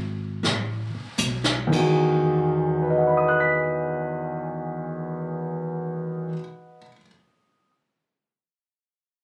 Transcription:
0.00 0.42 G#1 medium
0.43 0.91 A1 medium
0.43 brush sweep soft
0.43 snare soft
0.95 muted upright bass stroke soft
1.18 1.71 B1 medium
1.18 hi-hat pedal medium
1.44 snare soft
1.67 6.27 E2 medium
1.67 6.31 D#3 medium
1.72 6.28 E2 medium
1.72 6.36 F#4 medium
1.72 kick medium
1.72 crash medium
1.78 6.39 G#4 medium
2.82 6.78 B4 soft
2.90 6.82 D#5 soft
2.98 6.86 F#5 soft
3.07 6.90 B5 soft
3.17 6.96 D#6 soft
3.28 7.01 F#6 soft
3.40 7.07 B6 soft

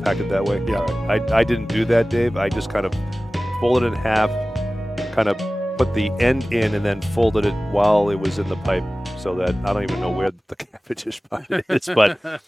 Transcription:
0.00 2.52 A#2 medium
0.00 0.46 E3 medium
0.00 0.57 C#4 medium
0.00 0.57 E4 medium
0.00 0.58 G#4 medium
0.00 0.58 A#4 medium
0.06 0.39 A#1 medium
0.06 0.87 C#4 medium
0.06 0.69 A#4 medium
0.06 snare loud
0.06 closed hi-hat medium
0.46 0.80 B1 medium
0.46 1.27 E3 medium
0.46 closed hi-hat medium
0.67 0.88 B4 medium
0.67 kick medium
0.87 1.21 A#1 medium
0.87 2.21 C#4 medium
0.87 1.68 C#4 medium
0.87 2.21 E4 medium
0.87 2.22 G#4 medium
0.87 2.07 C#5 medium
0.87 2.22 C#5 medium
0.87 kick medium
0.87 closed hi-hat medium
1.28 1.61 C#2 medium
1.28 2.10 E3 medium
1.28 kick medium
1.28 closed hi-hat medium
1.69 2.02 A#1 medium
1.69 2.60 C#4 medium
1.69 snare medium
1.69 closed hi-hat medium
1.91 snare soft
2.11 2.44 G1 medium
2.11 2.60 E3 medium
2.11 closed hi-hat medium
2.50 2.84 G#1 medium
2.50 5.78 G#2 medium
2.50 3.85 B3 medium
2.50 3.85 D#4 medium
2.50 3.85 F#4 medium
2.50 3.86 A#5 medium
2.50 kick medium
2.50 closed hi-hat medium
2.92 3.25 G#1 medium
2.92 3.74 F#3 medium
2.92 kick medium
2.92 closed hi-hat medium
3.13 closed hi-hat medium
3.34 3.67 F#1 medium
3.34 4.14 D#4 medium
3.34 4.17 B4 medium
3.34 snare loud
3.34 closed hi-hat medium
3.74 4.07 F#1 medium
3.74 4.57 F#3 medium
3.74 closed hi-hat medium
3.95 kick medium
4.14 4.49 G#1 medium
4.14 5.48 B3 medium
4.14 5.49 D#4 medium
4.14 4.97 D#4 medium
4.14 5.49 F#4 medium
4.14 5.50 A#4 medium
4.14 4.97 D#5 loud
4.14 closed hi-hat medium
4.56 5.21 G#1 medium
4.56 5.38 F#3 medium
4.56 kick medium
4.56 closed hi-hat medium
4.98 5.88 D#4 medium
4.98 5.07 D#5 medium
4.98 snare loud
4.98 closed hi-hat medium
5.19 snare soft
5.32 5.39 D#5 medium
5.38 6.19 F#3 medium
5.38 6.99 C#5 medium
5.38 closed hi-hat medium
5.78 6.12 F#1 medium
5.78 8.66 F#2 medium
5.78 7.12 C#4 medium
5.78 7.13 E4 medium
5.78 7.13 G#4 medium
5.78 7.14 A#4 medium
5.78 kick loud
5.78 closed hi-hat loud
6.20 6.53 F#1 medium
6.20 7.02 E3 medium
6.20 kick medium
6.20 closed hi-hat medium
6.41 closed hi-hat medium
6.61 6.94 G#1 medium
6.61 7.42 E4 medium
6.61 snare loud
6.61 closed hi-hat medium
7.02 7.35 F#1 medium
7.02 7.83 E3 medium
7.02 closed hi-hat medium
7.23 kick medium
7.42 7.84 A#1 medium
7.42 8.63 C#4 medium
7.42 8.66 E4 medium
7.42 8.23 E4 medium
7.42 8.66 G#4 medium
7.42 8.65 A#4 loud
7.42 kick medium
7.42 closed hi-hat medium
7.84 8.17 G#1 medium
7.84 8.74 E3 medium
7.84 closed hi-hat medium
8.24 8.58 F#1 medium
8.24 8.74 E4 medium
8.24 snare medium
8.24 closed hi-hat medium
8.46 snare soft
8.65 9.31 B1 medium
8.65 9.04 B2 medium
8.65 9.99 C#4 medium
8.65 9.99 D#4 medium
8.65 10.00 F#4 medium
8.65 10.00 A#4 loud
8.65 kick loud
8.65 closed hi-hat medium
9.05 10.28 B2 medium
9.05 closed hi-hat loud
9.46 9.80 B1 medium
9.46 10.27 F#3 medium
9.46 kick medium
9.46 closed hi-hat medium
9.67 closed hi-hat medium
9.88 10.21 B1 medium
9.88 10.28 D#4 medium
9.88 10.28 F#4 medium
9.88 snare loud
9.88 closed hi-hat loud

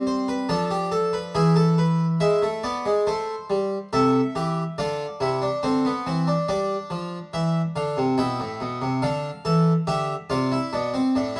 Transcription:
0.00 0.47 G3 medium
0.00 0.47 C4 medium
0.07 0.27 C5 medium
0.28 0.49 B4 medium
0.49 1.32 F3 medium
0.49 1.32 D4 medium
0.49 0.70 A4 medium
0.71 0.91 G4 medium
0.92 1.13 A4 medium
1.13 1.34 B4 medium
1.35 2.18 E3 medium
1.35 3.88 E4 medium
1.35 1.56 G#4 medium
1.56 1.77 A4 medium
1.78 2.05 B4 medium
2.20 2.41 G#3 medium
2.20 2.47 E5 medium
2.42 2.63 A3 medium
2.63 2.84 B3 medium
2.63 2.90 D5 medium
2.86 3.06 G#3 medium
3.07 3.33 A3 medium
3.07 3.90 C5 medium
3.50 3.76 G3 medium
3.93 4.19 C3 medium
3.93 4.19 A4 medium
3.93 4.75 E5 medium
4.35 4.62 E3 medium
4.35 4.62 G4 medium
4.78 5.05 D3 medium
4.78 5.05 F4 medium
4.78 5.61 D5 medium
5.20 5.47 C3 medium
5.20 5.41 E4 medium
5.42 5.62 D4 medium
5.63 5.90 D3 medium
5.63 5.84 C4 medium
5.63 6.46 C5 soft
5.85 6.05 B3 medium
6.06 6.33 E3 medium
6.06 6.27 C4 medium
6.27 6.47 D4 medium
6.48 6.75 G3 medium
6.48 8.15 D4 medium
6.48 7.31 D5 medium
6.90 7.17 F3 medium
7.33 7.60 E3 medium
7.33 7.60 E5 medium
7.76 7.96 D3 medium
7.76 8.02 F5 medium
7.97 8.18 C3 medium
8.18 8.39 B2 medium
8.18 9.00 E4 medium
8.18 9.00 G5 medium
8.40 8.60 A2 medium
8.61 8.81 B2 medium
8.82 9.02 C3 medium
9.02 9.29 D3 medium
9.02 9.29 D4 medium
9.02 9.85 F5 medium
9.45 9.71 E3 medium
9.45 9.71 A4 medium
9.87 10.14 D3 medium
9.87 10.14 G4 medium
9.87 10.14 E5 medium
10.30 10.56 C3 medium
10.30 10.50 F4 medium
10.30 11.39 D5 medium
10.52 10.72 E4 medium
10.73 10.99 B2 medium
10.73 10.93 D4 medium
10.94 11.14 C4 medium
11.16 11.39 A2 medium
11.16 11.36 D4 medium
11.36 11.39 E4 medium

